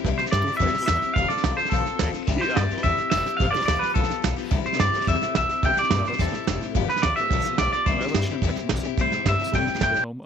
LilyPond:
<<
  \new Staff \with { instrumentName = "Clean electric guitar" } { \time 4/4 \key c \major \tempo 4 = 215 r8 c''8 d''4 e''4 e''4 | f''8 d''4 c''8 a'4. r8 | r8 c''8 d''4 e''4 e''4 | f''8 d''8 d''8 b'8 a'4. r8 |
r8 c''8 d''4 e''4 e''4 | g''8 d''4 c''8 a'4. r8 | r8 b'8 d''8 e''4. d''8 d''8 | c''2. r4 |
c''4 e''4 g''4 g''4 | }
  \new Staff \with { instrumentName = "Steel-string acoustic guitar" } { \time 4/4 \key c \major <c g c' e' g'>8 <c' e' g'>8 <g c' e' g'>8 <c' e' g'>8 <c g c' e' g'>8 <c' e' g'>8 <g c' e' g'>8 <c' e' g'>8 | <f c' f' a'>8 <c' f' a'>8 <f c' f' a'>8 <c' f' a'>8 <f c' f' a'>8 <c' f' a'>8 <f c' f' a'>8 <c' f' a'>8 | <c g c' e' g'>8 <c' e' g'>8 <g c' e' g'>8 <c' e' g'>8 <c g c' e' g'>8 <c' e' g'>8 <g c' e' g'>8 <c' e' g'>8 | <g, d f b f' g'>8 <f b f' g'>8 <f b f' g'>8 <f b f' g'>8 <g, d f b f' g'>8 <f b f' g'>8 <f b f' g'>8 <f b f' g'>8 |
<c g c' e' g'>8 <c' e' g'>8 <g c' e' g'>8 <c' e' g'>8 <c g c' e' g'>8 <c' e' g'>8 <g c' e' g'>8 <c' e' g'>8 | <c g c' e' g'>8 <c' e' g'>8 <g c' e' g'>8 <c' e' g'>8 <c g c' e' g'>8 <c' e' g'>8 <g c' e' g'>8 <c' e' g'>8 | <g, d f b f' g'>8 <f f' g'>8 <f b f' g'>8 <f b f' g'>8 <g, d f b f' g'>8 <f b f' g'>8 <f b f' g'>8 <f b f' g'>8 | <c g c' e' g'>8 <c' e' g'>8 <g c' e' g'>8 <c' e' g'>8 <c g c' e' g'>8 <c' e' g'>8 <g c' e' g'>8 <c' e' g'>8 |
<c g c' e' g'>8 <c' e' g'>8 <g c' e' g'>8 <c' e' g'>8 <c g c' e' g'>8 <c' e' g'>8 <g c' e' g'>8 <c' e' g'>8 | }
  \new Staff \with { instrumentName = "Upright bass" } { \clef bass \time 4/4 \key c \major c,8 r8 g,8 r8 e,8 r8 e,8 r8 | f,,8 r8 c,8 r8 a,,8 r8 d,8 r8 | c,8 r8 g,8 r8 e,8 r8 f,,8 r8 | g,,8 r8 d,8 r8 b,,8 r8 b,,8 r8 |
c,8 r8 g,8 r8 e,8 r8 a,,8 r8 | c,8 r8 g,8 r8 e,8 r8 f,,8 r8 | g,,8 r8 d,8 r8 b,,8 r8 b,,8 r8 | c,8 r8 g,8 r8 e,8 r8 a,,8 r8 |
c,8 e,8 g,8 r8 a,8 r8 a,8 r8 | }
  \new DrumStaff \with { instrumentName = "Drums" } \drummode { \time 4/4 <bd sn>8 sn16 sn16 <hhp sn>8 sn8 <bd sn>16 sn16 sn8 <hhp sn>8 sn8 | <bd sn>8 sn16 sn16 <hhp sn>8 sn16 sn16 <bd sn>8 sn8 <hhp sn>8 sn8 | <bd sn>8 sn16 sn16 <hhp sn>8 sn16 sn16 <bd sn>8 sn8 <hhp sn>8 sn8 | <bd sn>8 sn16 sn16 <hhp sn>8 sn8 <bd sn>16 sn16 sn8 <hhp sn>8 sn8 |
<bd sn>8 sn16 sn16 <hhp sn>8 sn16 sn16 <bd sn>16 sn16 sn8 <hhp sn>8 sn8 | <bd sn>8 sn16 sn16 <hhp sn>8 sn16 sn16 <bd sn>16 sn16 sn8 <hhp sn>8 sn8 | <bd sn>8 sn16 sn16 <hhp sn>8 sn8 <bd sn>8 sn8 <hhp sn>8 sn8 | <bd sn>8 sn16 sn16 <hhp sn>8 sn8 <bd sn>16 sn16 sn8 <hhp sn>8 sn8 |
<bd sn>8 sn8 <hhp bd sn>8 sn16 sn16 <bd sn>8 sn16 sn16 <hhp bd sn>8 sn8 | }
>>